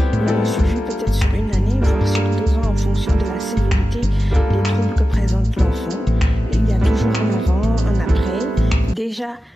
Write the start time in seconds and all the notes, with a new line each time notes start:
Already playing: G3 B3 C4 E4 G4 A4
0.13 A2, shaker
0.26 G3 B3 C4 E4 A4, shaker
0.45 shaker
0.57 G1 G3 A#3 D4 F4, kick, shaker
0.61 A4
0.76 shaker
0.90 shaker
1.07 G1, shaker
1.21 finger snap, kick, shaker
1.53 G1, shaker
1.70 shaker
1.82 G3 A#3 D4 F4, kick, shaker
1.86 A4
2.01 G2
2.15 finger snap, shaker
2.32 shaker
2.46 kick, shaker
2.63 G1, shaker
2.78 shaker
2.95 shaker
3.07 G1 G3 A#3 D4 F4, kick, shaker
3.11 A4
3.26 shaker
3.40 shaker
3.57 G1, shaker
3.71 finger snap, kick, shaker
4.02 G1, shaker
4.20 shaker
4.31 G3 A#3 D4 F4, kick, shaker
4.36 A4
4.50 G2
4.65 finger snap, shaker
4.82 shaker
4.96 kick, shaker
5.13 A1, shaker
5.28 shaker
5.44 shaker
5.56 A1 G3 B3 C4 E4, kick, shaker
5.61 A4
5.76 shaker
5.90 shaker
6.07 A1, shaker
6.21 finger snap, kick, shaker
6.53 A1, shaker
6.69 shaker
6.81 G3 B3 C4 E4, kick, shaker
6.86 A4
7.01 A2
7.15 finger snap, shaker
7.32 shaker
7.46 kick, shaker
7.63 A1, shaker
7.78 shaker
7.94 shaker
8.06 A1 G3 B3 C4 E4, kick, shaker
8.11 A4
8.26 shaker
8.40 shaker
8.57 A1, shaker
8.71 finger snap, kick, shaker
8.88 shaker